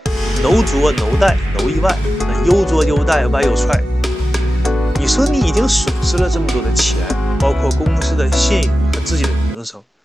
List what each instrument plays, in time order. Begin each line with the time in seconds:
0.06 sub bass F#1, ambient pad C#3 G#3 A3 F#4, grand piano A3 F#4 G#4, marimba A4, kick, closed hi-hat, crash, downlifter
0.36 marimba G#4, closed hi-hat
0.51 sub bass F#1, grand piano A3 F#4 G#4, marimba F#4, kick
0.67 closed hi-hat
0.97 grand piano A3 F#4 G#4, marimba A4, kick, cross-stick, snare, closed hi-hat
1.13 kick
1.28 sub bass F#1, kick, closed hi-hat
1.59 marimba F#4, snare, closed hi-hat
1.74 sub bass G#1
1.89 cross-stick, snare, closed hi-hat
2.05 marimba G#4
2.20 sub bass F#1, grand piano A3 F#4 G#4, closed hi-hat
2.35 marimba F#4
2.50 sub bass B1, ambient pad D3 F#3 B3 F#4, grand piano B3 D4 F#4, marimba C#5, kick, closed hi-hat
2.81 marimba B4, closed hi-hat
2.96 sub bass B1, grand piano B3 D4 F#4, marimba A4, kick
3.12 closed hi-hat
3.42 sub bass A1, grand piano B3 D4 F#4, marimba B4, closed hi-hat
3.73 sub bass B1, kick, closed hi-hat
4.04 marimba F#4, cross-stick, snare, closed hi-hat
4.19 sub bass B1
4.34 cross-stick, snare, closed hi-hat
4.65 sub bass A1, grand piano B3 D4 F#4, marimba A4, closed hi-hat
4.95 sub bass G#1, ambient pad D#3 G#3 C4, grand piano G#3 C4 F#4, soft synth lead D#4, kick, closed hi-hat
5.26 soft synth lead F#4, closed hi-hat
5.41 sub bass G#1, grand piano G#3 C4 F#4, soft synth lead G#4, kick
5.57 soft synth lead G#4, closed hi-hat
5.87 grand piano G#3 C4 F#4, kick, cross-stick, snare, closed hi-hat
6.03 kick
6.18 sub bass G#1, soft synth lead F#4, kick, closed hi-hat
6.33 soft synth lead E4
6.49 soft synth lead F#4, snare, closed hi-hat
6.64 sub bass A#1
6.79 cross-stick, snare, closed hi-hat
7.10 sub bass G#1, grand piano G#3 C4 F#4, closed hi-hat
7.40 sub bass C#2, ambient pad C#3 B3 E4, grand piano B3 C#4 E4, kick, closed hi-hat
7.71 closed hi-hat
7.86 sub bass C#2, grand piano B3 C#4 E4, kick
8.01 cross-stick, closed hi-hat
8.32 sub bass B1, grand piano B3 C#4 E4, closed hi-hat
8.63 sub bass C#2, closed hi-hat
8.93 cross-stick, snare, closed hi-hat
9.09 sub bass C#2
9.24 cross-stick, snare, closed hi-hat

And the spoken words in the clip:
no 作 no 带 no 意外，那优作优带歪又踹。你说你已经损失了这么多的钱，包括公司的信誉和自己的名声，